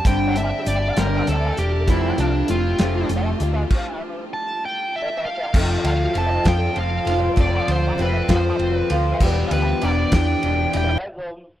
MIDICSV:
0, 0, Header, 1, 6, 480
1, 0, Start_track
1, 0, Tempo, 610376
1, 41, Time_signature, 6, 3, 24, 8
1, 8635, End_track
2, 0, Start_track
2, 0, Title_t, "Lead electric guitar"
2, 0, Program_c, 0, 29
2, 56, Note_on_c, 0, 79, 99
2, 281, Note_off_c, 0, 79, 0
2, 292, Note_on_c, 0, 76, 80
2, 519, Note_off_c, 0, 76, 0
2, 531, Note_on_c, 0, 74, 90
2, 759, Note_off_c, 0, 74, 0
2, 771, Note_on_c, 0, 70, 100
2, 999, Note_off_c, 0, 70, 0
2, 1011, Note_on_c, 0, 69, 94
2, 1238, Note_off_c, 0, 69, 0
2, 1247, Note_on_c, 0, 67, 88
2, 1476, Note_off_c, 0, 67, 0
2, 1494, Note_on_c, 0, 64, 96
2, 1720, Note_off_c, 0, 64, 0
2, 1730, Note_on_c, 0, 62, 82
2, 1958, Note_off_c, 0, 62, 0
2, 1969, Note_on_c, 0, 65, 99
2, 2431, Note_off_c, 0, 65, 0
2, 3409, Note_on_c, 0, 81, 114
2, 3638, Note_off_c, 0, 81, 0
2, 3660, Note_on_c, 0, 79, 100
2, 3883, Note_off_c, 0, 79, 0
2, 3901, Note_on_c, 0, 76, 101
2, 4124, Note_off_c, 0, 76, 0
2, 4131, Note_on_c, 0, 77, 99
2, 4359, Note_off_c, 0, 77, 0
2, 4609, Note_on_c, 0, 77, 91
2, 4852, Note_off_c, 0, 77, 0
2, 4857, Note_on_c, 0, 81, 111
2, 5096, Note_off_c, 0, 81, 0
2, 5100, Note_on_c, 0, 79, 108
2, 5314, Note_off_c, 0, 79, 0
2, 5339, Note_on_c, 0, 77, 94
2, 5577, Note_off_c, 0, 77, 0
2, 5585, Note_on_c, 0, 77, 99
2, 5647, Note_off_c, 0, 77, 0
2, 5826, Note_on_c, 0, 74, 97
2, 6060, Note_off_c, 0, 74, 0
2, 6064, Note_on_c, 0, 72, 85
2, 6300, Note_off_c, 0, 72, 0
2, 6306, Note_on_c, 0, 71, 82
2, 6535, Note_off_c, 0, 71, 0
2, 6538, Note_on_c, 0, 72, 76
2, 6892, Note_off_c, 0, 72, 0
2, 6892, Note_on_c, 0, 71, 76
2, 7039, Note_off_c, 0, 71, 0
2, 7495, Note_on_c, 0, 71, 78
2, 7736, Note_off_c, 0, 71, 0
2, 7740, Note_on_c, 0, 74, 91
2, 7978, Note_off_c, 0, 74, 0
2, 7981, Note_on_c, 0, 79, 97
2, 8459, Note_off_c, 0, 79, 0
2, 8469, Note_on_c, 0, 79, 110
2, 8635, Note_off_c, 0, 79, 0
2, 8635, End_track
3, 0, Start_track
3, 0, Title_t, "Steel-string acoustic guitar"
3, 0, Program_c, 1, 25
3, 40, Note_on_c, 1, 43, 74
3, 46, Note_on_c, 1, 50, 78
3, 50, Note_on_c, 1, 55, 85
3, 52, Note_on_c, 1, 60, 89
3, 57, Note_on_c, 1, 62, 90
3, 62, Note_on_c, 1, 67, 91
3, 267, Note_off_c, 1, 67, 0
3, 277, Note_off_c, 1, 62, 0
3, 277, Note_on_c, 1, 67, 60
3, 280, Note_off_c, 1, 43, 0
3, 284, Note_off_c, 1, 50, 0
3, 285, Note_off_c, 1, 55, 0
3, 286, Note_off_c, 1, 60, 0
3, 286, Note_on_c, 1, 62, 49
3, 295, Note_on_c, 1, 60, 49
3, 299, Note_on_c, 1, 55, 46
3, 502, Note_off_c, 1, 55, 0
3, 512, Note_on_c, 1, 55, 60
3, 516, Note_off_c, 1, 60, 0
3, 519, Note_off_c, 1, 67, 0
3, 523, Note_off_c, 1, 62, 0
3, 525, Note_on_c, 1, 60, 67
3, 532, Note_on_c, 1, 62, 66
3, 537, Note_on_c, 1, 67, 70
3, 750, Note_off_c, 1, 67, 0
3, 753, Note_off_c, 1, 62, 0
3, 756, Note_off_c, 1, 55, 0
3, 757, Note_off_c, 1, 60, 0
3, 760, Note_on_c, 1, 67, 69
3, 762, Note_on_c, 1, 62, 68
3, 767, Note_on_c, 1, 60, 66
3, 770, Note_on_c, 1, 55, 67
3, 773, Note_on_c, 1, 50, 69
3, 777, Note_on_c, 1, 43, 59
3, 992, Note_off_c, 1, 55, 0
3, 1000, Note_off_c, 1, 67, 0
3, 1001, Note_off_c, 1, 62, 0
3, 1001, Note_on_c, 1, 55, 46
3, 1004, Note_off_c, 1, 60, 0
3, 1007, Note_off_c, 1, 50, 0
3, 1009, Note_off_c, 1, 43, 0
3, 1012, Note_on_c, 1, 60, 53
3, 1019, Note_on_c, 1, 62, 61
3, 1027, Note_on_c, 1, 67, 59
3, 1221, Note_off_c, 1, 67, 0
3, 1231, Note_on_c, 1, 67, 47
3, 1232, Note_off_c, 1, 62, 0
3, 1241, Note_off_c, 1, 55, 0
3, 1242, Note_off_c, 1, 60, 0
3, 1242, Note_on_c, 1, 62, 47
3, 1251, Note_on_c, 1, 60, 45
3, 1259, Note_on_c, 1, 55, 43
3, 1473, Note_off_c, 1, 60, 0
3, 1474, Note_off_c, 1, 55, 0
3, 1475, Note_on_c, 1, 53, 89
3, 1476, Note_off_c, 1, 67, 0
3, 1477, Note_on_c, 1, 57, 92
3, 1481, Note_off_c, 1, 62, 0
3, 1483, Note_on_c, 1, 60, 84
3, 1490, Note_on_c, 1, 67, 85
3, 1711, Note_off_c, 1, 67, 0
3, 1718, Note_off_c, 1, 53, 0
3, 1719, Note_off_c, 1, 57, 0
3, 1721, Note_on_c, 1, 67, 50
3, 1722, Note_off_c, 1, 60, 0
3, 1734, Note_on_c, 1, 65, 44
3, 1746, Note_on_c, 1, 60, 46
3, 1956, Note_on_c, 1, 57, 66
3, 1957, Note_off_c, 1, 60, 0
3, 1960, Note_off_c, 1, 67, 0
3, 1966, Note_on_c, 1, 60, 72
3, 1967, Note_off_c, 1, 65, 0
3, 1975, Note_on_c, 1, 65, 64
3, 1982, Note_on_c, 1, 67, 70
3, 2186, Note_off_c, 1, 67, 0
3, 2192, Note_off_c, 1, 65, 0
3, 2194, Note_off_c, 1, 60, 0
3, 2195, Note_on_c, 1, 67, 78
3, 2198, Note_off_c, 1, 57, 0
3, 2202, Note_on_c, 1, 65, 71
3, 2204, Note_on_c, 1, 60, 59
3, 2207, Note_on_c, 1, 57, 67
3, 2213, Note_on_c, 1, 53, 60
3, 2424, Note_off_c, 1, 57, 0
3, 2434, Note_off_c, 1, 60, 0
3, 2434, Note_on_c, 1, 57, 51
3, 2438, Note_off_c, 1, 67, 0
3, 2441, Note_off_c, 1, 65, 0
3, 2444, Note_on_c, 1, 60, 55
3, 2446, Note_off_c, 1, 53, 0
3, 2452, Note_on_c, 1, 65, 56
3, 2460, Note_on_c, 1, 67, 68
3, 2671, Note_off_c, 1, 67, 0
3, 2677, Note_off_c, 1, 57, 0
3, 2681, Note_on_c, 1, 67, 57
3, 2682, Note_off_c, 1, 60, 0
3, 2683, Note_off_c, 1, 65, 0
3, 2693, Note_on_c, 1, 65, 48
3, 2707, Note_on_c, 1, 60, 42
3, 2921, Note_off_c, 1, 67, 0
3, 2926, Note_off_c, 1, 65, 0
3, 2933, Note_off_c, 1, 60, 0
3, 4356, Note_on_c, 1, 53, 78
3, 4361, Note_on_c, 1, 60, 81
3, 4368, Note_on_c, 1, 65, 89
3, 4374, Note_on_c, 1, 69, 94
3, 4818, Note_off_c, 1, 53, 0
3, 4827, Note_on_c, 1, 53, 58
3, 4829, Note_off_c, 1, 60, 0
3, 4838, Note_off_c, 1, 65, 0
3, 4839, Note_on_c, 1, 60, 61
3, 4843, Note_off_c, 1, 69, 0
3, 4848, Note_on_c, 1, 65, 69
3, 4853, Note_on_c, 1, 69, 66
3, 5058, Note_off_c, 1, 69, 0
3, 5067, Note_on_c, 1, 69, 80
3, 5069, Note_off_c, 1, 65, 0
3, 5072, Note_off_c, 1, 60, 0
3, 5074, Note_off_c, 1, 53, 0
3, 5079, Note_on_c, 1, 65, 73
3, 5081, Note_on_c, 1, 60, 66
3, 5086, Note_on_c, 1, 53, 61
3, 5532, Note_off_c, 1, 69, 0
3, 5542, Note_on_c, 1, 69, 51
3, 5548, Note_off_c, 1, 65, 0
3, 5557, Note_off_c, 1, 60, 0
3, 5558, Note_on_c, 1, 65, 45
3, 5564, Note_off_c, 1, 53, 0
3, 5566, Note_on_c, 1, 60, 46
3, 5787, Note_on_c, 1, 53, 84
3, 5788, Note_off_c, 1, 60, 0
3, 5790, Note_off_c, 1, 65, 0
3, 5792, Note_off_c, 1, 69, 0
3, 5797, Note_on_c, 1, 60, 90
3, 5800, Note_on_c, 1, 65, 85
3, 5806, Note_on_c, 1, 69, 96
3, 6265, Note_off_c, 1, 53, 0
3, 6274, Note_off_c, 1, 60, 0
3, 6274, Note_on_c, 1, 53, 70
3, 6281, Note_off_c, 1, 65, 0
3, 6283, Note_on_c, 1, 60, 68
3, 6284, Note_off_c, 1, 69, 0
3, 6292, Note_on_c, 1, 65, 70
3, 6299, Note_on_c, 1, 69, 73
3, 6504, Note_off_c, 1, 69, 0
3, 6508, Note_off_c, 1, 65, 0
3, 6513, Note_on_c, 1, 69, 72
3, 6517, Note_off_c, 1, 60, 0
3, 6518, Note_off_c, 1, 53, 0
3, 6518, Note_on_c, 1, 65, 69
3, 6527, Note_on_c, 1, 60, 70
3, 6528, Note_on_c, 1, 53, 58
3, 6990, Note_off_c, 1, 69, 0
3, 6999, Note_on_c, 1, 69, 51
3, 7000, Note_off_c, 1, 65, 0
3, 7005, Note_off_c, 1, 53, 0
3, 7005, Note_off_c, 1, 60, 0
3, 7012, Note_on_c, 1, 65, 52
3, 7021, Note_on_c, 1, 60, 40
3, 7239, Note_on_c, 1, 52, 94
3, 7241, Note_off_c, 1, 69, 0
3, 7244, Note_off_c, 1, 60, 0
3, 7245, Note_on_c, 1, 55, 109
3, 7247, Note_off_c, 1, 65, 0
3, 7247, Note_on_c, 1, 59, 95
3, 7253, Note_on_c, 1, 62, 100
3, 7259, Note_on_c, 1, 67, 107
3, 7713, Note_off_c, 1, 55, 0
3, 7721, Note_off_c, 1, 52, 0
3, 7721, Note_off_c, 1, 59, 0
3, 7722, Note_on_c, 1, 55, 69
3, 7730, Note_on_c, 1, 59, 73
3, 7731, Note_off_c, 1, 67, 0
3, 7736, Note_off_c, 1, 62, 0
3, 7739, Note_on_c, 1, 62, 71
3, 7749, Note_on_c, 1, 67, 73
3, 7956, Note_off_c, 1, 67, 0
3, 7963, Note_off_c, 1, 55, 0
3, 7963, Note_off_c, 1, 62, 0
3, 7965, Note_on_c, 1, 67, 73
3, 7967, Note_off_c, 1, 59, 0
3, 7973, Note_on_c, 1, 62, 77
3, 7977, Note_on_c, 1, 59, 66
3, 7982, Note_on_c, 1, 52, 61
3, 7982, Note_on_c, 1, 55, 66
3, 8436, Note_off_c, 1, 67, 0
3, 8445, Note_on_c, 1, 67, 48
3, 8450, Note_off_c, 1, 59, 0
3, 8453, Note_off_c, 1, 52, 0
3, 8453, Note_off_c, 1, 55, 0
3, 8458, Note_off_c, 1, 62, 0
3, 8461, Note_on_c, 1, 62, 45
3, 8468, Note_on_c, 1, 59, 38
3, 8635, Note_off_c, 1, 59, 0
3, 8635, Note_off_c, 1, 62, 0
3, 8635, Note_off_c, 1, 67, 0
3, 8635, End_track
4, 0, Start_track
4, 0, Title_t, "Clean electric guitar"
4, 0, Program_c, 2, 27
4, 284, Note_on_c, 2, 43, 72
4, 286, Note_on_c, 2, 50, 84
4, 498, Note_off_c, 2, 43, 0
4, 499, Note_off_c, 2, 50, 0
4, 526, Note_on_c, 2, 43, 66
4, 527, Note_on_c, 2, 50, 74
4, 739, Note_off_c, 2, 43, 0
4, 740, Note_off_c, 2, 50, 0
4, 1001, Note_on_c, 2, 43, 80
4, 1003, Note_on_c, 2, 50, 81
4, 1217, Note_off_c, 2, 43, 0
4, 1218, Note_off_c, 2, 50, 0
4, 1715, Note_on_c, 2, 53, 71
4, 1716, Note_on_c, 2, 57, 83
4, 1933, Note_off_c, 2, 53, 0
4, 1934, Note_off_c, 2, 57, 0
4, 1950, Note_on_c, 2, 53, 63
4, 2171, Note_off_c, 2, 53, 0
4, 2434, Note_on_c, 2, 53, 73
4, 2653, Note_off_c, 2, 53, 0
4, 4357, Note_on_c, 2, 41, 88
4, 5320, Note_on_c, 2, 60, 70
4, 5559, Note_off_c, 2, 41, 0
4, 5801, Note_on_c, 2, 41, 82
4, 6272, Note_off_c, 2, 60, 0
4, 6761, Note_on_c, 2, 60, 77
4, 7002, Note_off_c, 2, 41, 0
4, 7240, Note_on_c, 2, 40, 86
4, 7242, Note_off_c, 2, 60, 0
4, 8208, Note_on_c, 2, 62, 75
4, 8441, Note_on_c, 2, 64, 77
4, 8442, Note_off_c, 2, 40, 0
4, 8635, Note_off_c, 2, 62, 0
4, 8635, Note_off_c, 2, 64, 0
4, 8635, End_track
5, 0, Start_track
5, 0, Title_t, "Fingered electric bass"
5, 0, Program_c, 3, 33
5, 40, Note_on_c, 3, 31, 91
5, 398, Note_off_c, 3, 31, 0
5, 522, Note_on_c, 3, 31, 92
5, 700, Note_off_c, 3, 31, 0
5, 760, Note_on_c, 3, 31, 98
5, 938, Note_off_c, 3, 31, 0
5, 1005, Note_on_c, 3, 38, 83
5, 1182, Note_off_c, 3, 38, 0
5, 1243, Note_on_c, 3, 28, 88
5, 1476, Note_off_c, 3, 28, 0
5, 1476, Note_on_c, 3, 29, 98
5, 1656, Note_off_c, 3, 29, 0
5, 1716, Note_on_c, 3, 36, 90
5, 1896, Note_off_c, 3, 36, 0
5, 1961, Note_on_c, 3, 29, 96
5, 2139, Note_off_c, 3, 29, 0
5, 2194, Note_on_c, 3, 29, 97
5, 2375, Note_off_c, 3, 29, 0
5, 2433, Note_on_c, 3, 29, 90
5, 2614, Note_off_c, 3, 29, 0
5, 2676, Note_on_c, 3, 38, 95
5, 2856, Note_off_c, 3, 38, 0
5, 4358, Note_on_c, 3, 29, 104
5, 4525, Note_off_c, 3, 29, 0
5, 4593, Note_on_c, 3, 38, 87
5, 4761, Note_off_c, 3, 38, 0
5, 4837, Note_on_c, 3, 29, 90
5, 5004, Note_off_c, 3, 29, 0
5, 5077, Note_on_c, 3, 41, 98
5, 5244, Note_off_c, 3, 41, 0
5, 5320, Note_on_c, 3, 29, 82
5, 5486, Note_off_c, 3, 29, 0
5, 5552, Note_on_c, 3, 29, 86
5, 5721, Note_off_c, 3, 29, 0
5, 5796, Note_on_c, 3, 29, 102
5, 5964, Note_off_c, 3, 29, 0
5, 6038, Note_on_c, 3, 38, 92
5, 6205, Note_off_c, 3, 38, 0
5, 6282, Note_on_c, 3, 29, 101
5, 6448, Note_off_c, 3, 29, 0
5, 6518, Note_on_c, 3, 41, 104
5, 6685, Note_off_c, 3, 41, 0
5, 6755, Note_on_c, 3, 29, 94
5, 6923, Note_off_c, 3, 29, 0
5, 7001, Note_on_c, 3, 38, 96
5, 7167, Note_off_c, 3, 38, 0
5, 7241, Note_on_c, 3, 28, 105
5, 7407, Note_off_c, 3, 28, 0
5, 7479, Note_on_c, 3, 38, 95
5, 7646, Note_off_c, 3, 38, 0
5, 7729, Note_on_c, 3, 28, 105
5, 7892, Note_off_c, 3, 28, 0
5, 7959, Note_on_c, 3, 40, 106
5, 8126, Note_off_c, 3, 40, 0
5, 8206, Note_on_c, 3, 28, 93
5, 8371, Note_off_c, 3, 28, 0
5, 8449, Note_on_c, 3, 28, 94
5, 8613, Note_off_c, 3, 28, 0
5, 8635, End_track
6, 0, Start_track
6, 0, Title_t, "Drums"
6, 39, Note_on_c, 9, 36, 112
6, 39, Note_on_c, 9, 42, 97
6, 117, Note_off_c, 9, 36, 0
6, 118, Note_off_c, 9, 42, 0
6, 280, Note_on_c, 9, 42, 77
6, 359, Note_off_c, 9, 42, 0
6, 521, Note_on_c, 9, 42, 68
6, 600, Note_off_c, 9, 42, 0
6, 759, Note_on_c, 9, 42, 89
6, 767, Note_on_c, 9, 38, 92
6, 837, Note_off_c, 9, 42, 0
6, 846, Note_off_c, 9, 38, 0
6, 999, Note_on_c, 9, 42, 73
6, 1078, Note_off_c, 9, 42, 0
6, 1237, Note_on_c, 9, 42, 60
6, 1316, Note_off_c, 9, 42, 0
6, 1475, Note_on_c, 9, 42, 85
6, 1476, Note_on_c, 9, 36, 100
6, 1554, Note_off_c, 9, 42, 0
6, 1555, Note_off_c, 9, 36, 0
6, 1714, Note_on_c, 9, 42, 74
6, 1793, Note_off_c, 9, 42, 0
6, 1951, Note_on_c, 9, 42, 69
6, 2030, Note_off_c, 9, 42, 0
6, 2191, Note_on_c, 9, 42, 81
6, 2200, Note_on_c, 9, 38, 111
6, 2270, Note_off_c, 9, 42, 0
6, 2278, Note_off_c, 9, 38, 0
6, 2433, Note_on_c, 9, 42, 59
6, 2511, Note_off_c, 9, 42, 0
6, 2674, Note_on_c, 9, 42, 59
6, 2752, Note_off_c, 9, 42, 0
6, 2913, Note_on_c, 9, 49, 96
6, 2915, Note_on_c, 9, 36, 98
6, 2992, Note_off_c, 9, 49, 0
6, 2994, Note_off_c, 9, 36, 0
6, 4355, Note_on_c, 9, 49, 119
6, 4356, Note_on_c, 9, 36, 124
6, 4434, Note_off_c, 9, 49, 0
6, 4435, Note_off_c, 9, 36, 0
6, 4597, Note_on_c, 9, 51, 84
6, 4675, Note_off_c, 9, 51, 0
6, 4836, Note_on_c, 9, 51, 73
6, 4915, Note_off_c, 9, 51, 0
6, 5074, Note_on_c, 9, 51, 96
6, 5076, Note_on_c, 9, 36, 79
6, 5083, Note_on_c, 9, 38, 104
6, 5153, Note_off_c, 9, 51, 0
6, 5154, Note_off_c, 9, 36, 0
6, 5161, Note_off_c, 9, 38, 0
6, 5314, Note_on_c, 9, 51, 73
6, 5393, Note_off_c, 9, 51, 0
6, 5560, Note_on_c, 9, 51, 71
6, 5639, Note_off_c, 9, 51, 0
6, 5795, Note_on_c, 9, 51, 92
6, 5797, Note_on_c, 9, 36, 106
6, 5874, Note_off_c, 9, 51, 0
6, 5876, Note_off_c, 9, 36, 0
6, 6040, Note_on_c, 9, 51, 73
6, 6119, Note_off_c, 9, 51, 0
6, 6282, Note_on_c, 9, 51, 65
6, 6361, Note_off_c, 9, 51, 0
6, 6518, Note_on_c, 9, 36, 69
6, 6519, Note_on_c, 9, 51, 90
6, 6528, Note_on_c, 9, 38, 107
6, 6597, Note_off_c, 9, 36, 0
6, 6598, Note_off_c, 9, 51, 0
6, 6607, Note_off_c, 9, 38, 0
6, 6758, Note_on_c, 9, 51, 67
6, 6836, Note_off_c, 9, 51, 0
6, 6997, Note_on_c, 9, 51, 71
6, 7076, Note_off_c, 9, 51, 0
6, 7237, Note_on_c, 9, 57, 105
6, 7238, Note_on_c, 9, 36, 106
6, 7316, Note_off_c, 9, 57, 0
6, 7317, Note_off_c, 9, 36, 0
6, 7479, Note_on_c, 9, 51, 82
6, 7557, Note_off_c, 9, 51, 0
6, 7718, Note_on_c, 9, 51, 79
6, 7797, Note_off_c, 9, 51, 0
6, 7957, Note_on_c, 9, 51, 100
6, 7959, Note_on_c, 9, 36, 75
6, 7966, Note_on_c, 9, 38, 111
6, 8036, Note_off_c, 9, 51, 0
6, 8038, Note_off_c, 9, 36, 0
6, 8044, Note_off_c, 9, 38, 0
6, 8200, Note_on_c, 9, 51, 80
6, 8278, Note_off_c, 9, 51, 0
6, 8441, Note_on_c, 9, 51, 77
6, 8519, Note_off_c, 9, 51, 0
6, 8635, End_track
0, 0, End_of_file